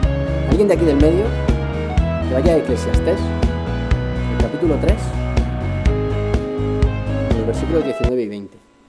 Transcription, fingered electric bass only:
0.03 C#2
0.28 C#2
0.75 C#2
1.00 C#2
1.24 C#2
1.49 C#2
1.73 D#2
1.97 E2
2.20 E2
2.69 E2
2.94 E2
3.18 E2
3.43 E2
3.67 A#1
3.91 B1
4.16 B1
4.65 B1
4.89 B1
5.13 B1
5.37 B1
5.61 F#1
5.85 G#1
6.10 G#1
6.59 G#1
6.82 G#1
7.06 G#1
7.30 G#1
7.55 C2
8.04 C#2

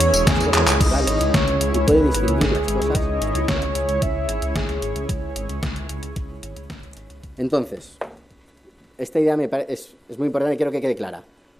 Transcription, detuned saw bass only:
0.00 E2
0.14 E1
0.27 E2
0.40 E2
0.54 E2
0.67 C#2
0.81 C#2
0.94 C#2
1.07 G#1
1.20 C#2
1.34 C#2
1.48 C#2
1.61 C#2
1.74 C#2
1.88 C#2
2.01 C#2
2.15 G#1
2.28 C#2
2.41 G#1
2.54 C#2
2.68 G#1
2.82 C#2
2.95 C#2
3.08 C#2
3.22 G#1
3.35 C#2
3.48 C#2
3.62 C#2
3.75 C#2
3.89 C#2
4.02 C#2
4.15 C#2
4.29 G#1
4.42 C#2
4.56 G#1
4.69 C#2
4.82 G#1
4.96 C#2
5.09 C#2
5.23 C#2
5.36 G#1
5.50 C#2
5.63 C#2
5.76 C#2
5.90 C#2
6.03 C#2
6.16 C#2
6.30 C#2
6.43 G#1
6.57 C#2
6.70 G#1
6.83 C#2
6.97 G#1
7.10 C#2
7.24 C#2
7.37 C#2
7.50 G#1
7.64 C#2
7.77 C#2
7.91 C#2
8.04 C#2
8.17 C#2
8.31 C#2
8.44 C#2
8.57 C#2
8.71 G#1
8.84 G#1
8.98 C#2
9.11 C#2
9.24 C#2

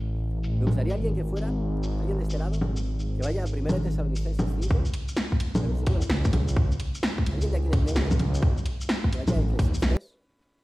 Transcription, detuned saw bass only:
Already playing: A1
0.98 G#1
4.71 C#2
5.63 B1
5.87 E2
6.10 C#2
6.33 C#2
6.57 C#2
7.26 C#2
7.96 C#2
8.43 B1
9.36 A1
9.59 D#2
9.82 B1

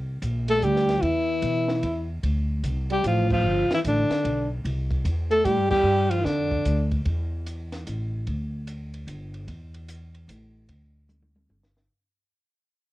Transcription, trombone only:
0.49 A3
0.61 G3
1.00 E3
2.91 G3
3.05 F3
3.31 F3
3.73 E3
3.86 D3
5.31 A3
5.44 G3
5.69 G3
6.10 F3
6.24 D3

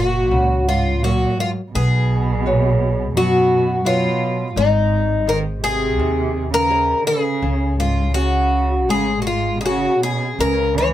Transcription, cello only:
Already playing: A#2
0.66 G#2
1.01 A#2
1.36 G#2
1.72 B2
3.15 B2
3.86 B2
4.55 G#2
5.26 D#3
5.61 C3
6.50 C#3
7.03 C#3
7.77 G#2
8.13 C#3
8.86 C#3
9.18 A#2
9.25 G#2
9.56 B2
9.63 C#3
10.00 B2
10.37 C#3
10.74 E3

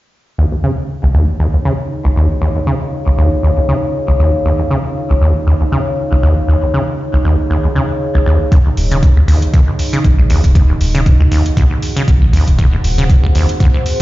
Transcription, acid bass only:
0.38 D#2
0.52 D#2
0.64 C#3
1.03 C#2
1.14 D#2
1.40 D#2
1.54 D#2
1.65 C#3
2.05 C#2
2.16 D#2
2.42 D#2
2.56 D#2
2.67 C#3
3.07 C#2
3.18 D#2
3.43 D#2
3.57 D#2
3.69 C#3
4.08 C#2
4.20 D#2
4.45 D#2
4.59 D#2
4.71 C#3
5.10 C#2
5.22 D#2
5.47 D#2
5.61 D#2
5.72 C#3
6.12 C#2
6.23 D#2
6.48 D#2
6.63 D#2
6.74 C#3
7.13 C#2
7.25 D#2
7.50 D#2
7.64 D#2
7.75 C#3
8.15 C#2
8.26 D#2
8.52 D#2
8.66 D#2
8.91 C#3
9.17 C#2
9.28 D#2
9.53 D#2
9.68 D#2
9.93 C#3
10.18 C#2
10.30 D#2
10.55 D#2
10.69 D#2
10.95 C#3
11.20 C#2
11.31 D#2
11.57 D#2
11.71 D#2
11.96 C#3
12.22 C#2
12.33 D#2
12.58 D#2
12.73 D#2
12.98 C#3
13.24 C#2
13.35 D#2
13.60 D#2
13.74 D#2

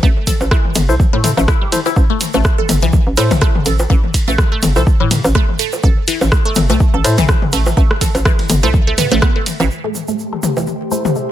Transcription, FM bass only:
0.03 A1
0.41 A1
0.75 G1
0.89 C2
1.13 A2
1.37 A1
1.96 A1
2.34 A1
2.69 G1
2.83 C2
3.07 A1
3.17 A2
3.31 A1
3.66 A1
3.90 A1
4.28 A1
4.62 G1
4.76 C2
5.00 A2
5.25 A1
5.83 A1
6.21 A1
6.56 G1
6.70 C2
6.94 A1
7.04 A2
7.18 A1
7.53 A1
7.77 A1
8.15 A1
8.50 G1
8.63 C2
8.98 A2
9.12 A1
9.60 A1

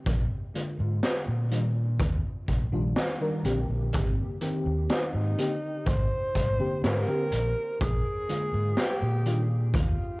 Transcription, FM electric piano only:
0.54 D3 G#3 A#3 F4
1.51 D#3 G3 D4 F4
2.72 D#3 G3 D4 F4
3.20 D#3 G3 D4 A#4
3.44 D3 A#3 C4 G4
4.41 D#3 A#3 C4 G4
5.38 D3 A#3 C4 G4
6.59 D3 A#3 C4 G4
7.07 D3 A#3 C4 G4
8.28 D3 G#3 A#3 F4
9.25 D#3 G3 D4 F4

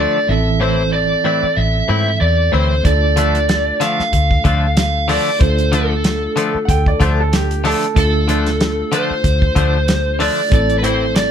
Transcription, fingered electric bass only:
0.29 A1
1.43 muted fingered electric bass stroke
1.57 A1
1.89 G#2
2.21 E2
2.53 D2
2.85 D2
4.00 muted fingered electric bass stroke
4.13 D2
4.45 D2
5.41 D2
6.55 muted fingered electric bass stroke
6.68 D2
7.01 D2
7.97 D2
9.10 muted fingered electric bass stroke
9.24 D2
9.56 D2
10.52 A1

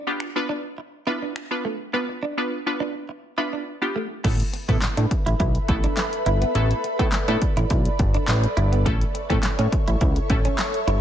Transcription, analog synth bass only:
4.24 A1
4.69 A2
4.82 A2
4.97 A2
5.26 A1
5.40 B1
5.69 A1
6.26 G1
6.55 A1
6.99 A2
7.13 A2
7.28 A2
7.57 A1
7.70 B1
7.99 G1
8.28 A1
8.57 G1
8.86 A1
9.30 A2
9.44 A2
9.59 A2
9.88 A1
10.01 C#2
10.30 A1
10.88 G1

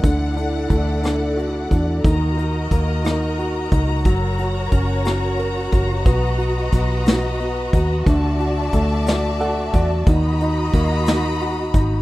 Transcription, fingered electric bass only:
0.04 D2
0.70 D2
1.71 E2
2.04 D#2
2.71 D#2
3.72 C#2
4.05 F#1
4.72 F#1
5.72 F#1
6.06 B1
6.73 B1
7.73 D#2
8.06 D2
8.73 D2
9.73 E2
10.07 D#2
10.74 D#2
11.74 G#1

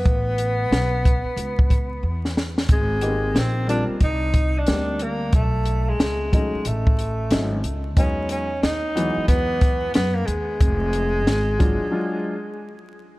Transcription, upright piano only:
3.01 A#3 B3 D#4 G4
3.09 C4
3.67 G3 A#3 C4 F4
4.67 G3 A#3 B3 G4
4.74 C4
6.32 F#3 A3 C#4 D#4
7.31 F#3 A3 C#4 D#4
7.97 F#3 G#3 B3 D#4
8.95 E3 F#3 G#3 B3
11.59 F#3 G#3 D4 F4
11.91 F#3 G#3 D4 F4

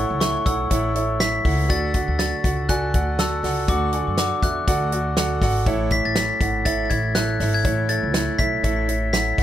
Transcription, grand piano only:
Already playing: A2 E4 A4 C#5 E5 F#5
0.21 E4 A4 C#5 E5
0.46 E4 A4 C#5 F#5
0.70 E4 A4 C#5 E5
0.95 E4 A4 C#5 E5
1.19 E4 A4 C#5 E5
1.44 E4 A4 C#5 F#5
1.69 D3 F#4 A4 D5 F#5
1.94 F#4 A4 D5 F#5
2.19 F#4 A4 D5 F#5
2.44 F#4 A4 D5 F#5
2.69 F#4 A4 D5 G#5
2.94 F#4 A4 D5 F#5
3.19 F#4 A4 D5 A5
3.43 F#4 A4 D5 F#5
3.68 D3 F#4 A4 D5 F#5
3.93 F#4 A4 D5 G#5
4.18 F#4 A4 D5 F#5
4.43 F#4 A4 D5 E5
4.67 F#4 A4 D5 F#5
4.92 F#4 A4 D5 F#5
5.17 F#4 A4 D5 F#5
5.42 F#4 A4 D5 F#5
5.66 A2 E4 A4 C#5 E5
5.91 E4 A4 C#5 E5
6.16 E4 A4 C#5 E5
6.41 E4 A4 C#5 F#5
6.65 E4 A4 C#5 E5
6.90 E4 A4 C#5 E5
7.15 E4 A4 C#5 E5
7.40 E4 A4 C#5 E5
7.64 A2 E4 A4 C#5 E5
7.89 E4 A4 C#5 E5
8.14 E4 A4 C#5 E5
8.39 E4 A4 C#5 E5
8.63 E4 A4 C#5 E5
8.88 E4 A4 C#5 E5
9.13 E4 A4 C#5 F#5
9.38 E4 A4 C#5 F#5

